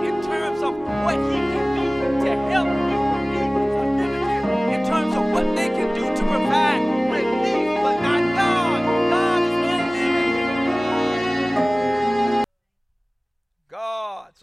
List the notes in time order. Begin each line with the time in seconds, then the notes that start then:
Already playing: F1 F2 C3 G#3 D#4 F4 F#4 G#4 C5
0.19 G#4
0.41 F4
0.64 D#4
0.87 C#2 G#3 C#4 G#4
1.09 G#2 C#4
1.31 G#3 F4 F#4
1.54 C#4 G#4
1.76 F4 G#4
2.00 C#4 C5
2.21 G#3 G#4 C#5
2.43 C#4 D#5
2.47 C#4
2.65 C#2 D#4 F5
2.69 F4
2.88 G#2 G#4
3.11 G#3 C#4 F4
3.32 C#4
3.55 G#3 G#4
3.77 C#4
3.99 G#4
4.03 F4
4.22 C#4 G#4
4.43 C2 A#3 D#4 D#5
4.66 C3 C4
4.89 A#3 D#4
5.12 D#4 G#4
5.33 D#4 F4 G#4 C5
5.55 C4 A#4
5.77 A#3 D#4 G#4
6.01 C4 D#4
6.20 C2 C4 D#4
6.43 C3 G#4
6.64 A#3 D#4
6.88 C4 D#4
7.10 A#3 F4 G#4
7.32 C4 A#4
7.53 D#4 G#4
7.76 D#4 G#4
7.97 A#1 C#4 F4
8.22 F2
8.42 A#3 D#4
8.66 C#4
8.87 C#4 F4 A#4
9.10 A#4
9.33 F4
9.56 C#4
9.78 A#1 C#4 F4 F5
10.02 F2
10.23 A#3 F4
10.47 C#4
10.68 D#4 F#4 F5
10.92 A#4
11.12 C#4 F5
11.35 C#4
11.56 F1 F2 C4 G#4 D#5
11.80 C3
12.02 A#3 C4
12.25 F4